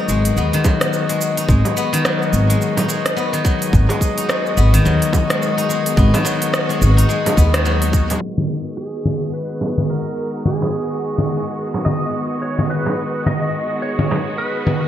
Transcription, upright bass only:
0.08 0.29 G#1 medium
0.37 0.48 D#2 medium
1.49 1.60 G#1 medium
2.33 2.53 G#1 medium
3.73 3.84 G#1 loud
4.57 4.78 G#1 medium
4.86 4.96 D#2 medium
5.97 6.08 G#1 loud
6.82 7.02 G#1 medium
7.37 8.16 D#2 medium

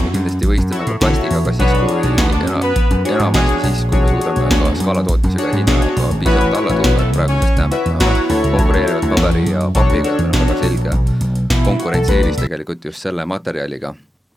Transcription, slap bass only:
0.14 0.38 F#2 medium
0.58 0.70 F#2 medium
0.87 0.99 A2 loud
1.01 1.13 D3 loud
1.31 1.43 E2 medium
1.45 1.57 A#1 medium
1.60 1.83 B1 loud
2.03 2.15 B1 medium
2.18 2.42 D2 medium
2.47 2.71 F#2 medium
2.91 3.03 F#2 medium
3.20 3.32 G#2 loud
3.34 3.46 B2 loud
3.63 3.75 B1 medium
3.78 3.90 A#1 loud
3.93 4.16 B1 loud
4.36 4.48 B1 medium
4.51 4.75 D2 loud
4.80 5.04 F#2 medium
5.24 5.36 F#2 medium
5.53 5.65 G#2 loud
5.67 5.79 B2 loud
5.97 6.09 B1 loud
6.11 6.23 G#1 medium
6.26 6.50 A1 loud
6.69 6.81 A1 loud
6.84 7.13 B1 loud
7.13 7.37 C#2 medium
7.57 7.69 C#2 medium
7.86 7.98 E2 loud
8.00 8.12 A2 loud
8.30 8.42 D2 loud
8.44 8.56 C#2 medium
8.59 8.83 D2 loud
9.02 9.14 D2 loud
9.17 9.41 E2 loud
9.46 9.70 F#2 loud
9.75 9.87 B1 loud
9.90 10.02 D2 medium
10.19 10.31 E2 loud
10.33 10.45 B2 loud
10.63 10.75 B1 loud
10.77 10.89 A#1 medium
10.92 11.16 B1 loud
11.21 11.45 B1 medium
11.50 11.74 B2 medium
11.94 12.06 B1 medium
12.08 12.32 D2 medium
12.37 12.47 B1 medium

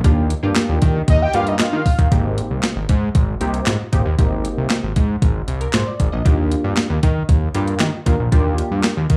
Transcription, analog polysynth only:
0.04 0.27 A#3 medium
0.04 0.27 D4 medium
0.04 0.28 F4 medium
0.04 0.28 G4 loud
0.43 0.97 A#3 medium
0.43 0.97 D4 medium
0.43 0.97 F4 medium
0.43 0.97 G4 loud
1.34 1.80 A#3 medium
1.34 1.80 D4 medium
1.34 1.80 F4 medium
1.34 1.80 G4 medium
2.12 2.73 A#3 medium
2.12 2.73 C4 medium
2.12 2.73 D#4 medium
2.12 2.73 G4 medium
3.40 3.71 A#3 medium
3.40 3.71 C4 medium
3.40 3.72 D#4 medium
3.40 3.72 G4 loud
3.92 4.06 A#3 medium
3.92 4.06 C4 medium
3.92 4.07 D#4 medium
3.92 4.07 G4 medium
4.18 4.80 A#3 medium
4.18 4.80 C4 medium
4.18 4.80 D#4 medium
4.18 4.80 G4 medium
5.61 5.73 A#4 medium
5.74 5.86 C5 medium
5.87 6.11 D5 medium
6.12 6.37 D#5 medium
6.25 6.86 A#3 medium
6.25 6.87 D4 medium
6.25 6.87 F4 medium
6.25 6.87 G4 medium
7.54 7.85 A#3 medium
7.54 7.85 D4 medium
7.54 7.85 F4 medium
7.54 7.86 G4 loud
8.06 8.20 A#3 medium
8.06 8.20 D4 medium
8.06 8.20 F4 medium
8.06 8.21 A#4 loud
8.32 8.93 A#3 medium
8.32 8.93 D4 medium
8.32 8.93 F4 medium
8.32 8.94 G4 loud

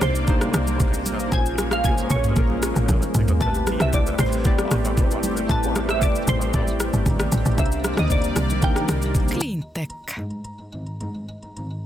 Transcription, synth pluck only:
0.03 1.02 C5 medium
1.33 1.70 G#5 loud
1.73 1.85 F5 medium
1.85 2.12 G#5 loud
2.11 3.11 C#5 medium
3.42 3.82 A5 loud
3.82 3.87 E5 medium
3.94 4.20 D5 loud
4.20 5.20 C5 medium
5.51 5.91 A5 loud
5.90 6.01 E5 medium
6.03 6.29 D5 medium
6.29 7.29 C5 medium
7.59 7.96 E5 medium
7.99 8.11 D#5 medium
8.12 8.65 D5 medium
8.64 9.37 G5 loud

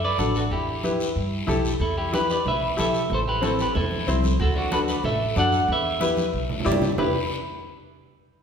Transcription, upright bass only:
0.00 0.12 F#2 medium
0.18 0.44 A1 medium
0.51 1.03 E2 medium
1.16 1.42 G2 medium
1.48 1.74 B1 medium
1.80 2.32 E2 medium
2.45 2.71 B1 medium
2.78 3.04 B1 medium
3.10 3.62 A1 loud
3.76 4.01 E2 medium
4.07 4.33 C2 loud
4.39 4.91 D2 loud
5.04 5.30 A1 medium
5.36 5.62 F#2 medium
5.68 6.20 E2 loud
6.33 6.59 B1 medium
6.66 6.92 G2 medium
6.99 7.13 E2 medium

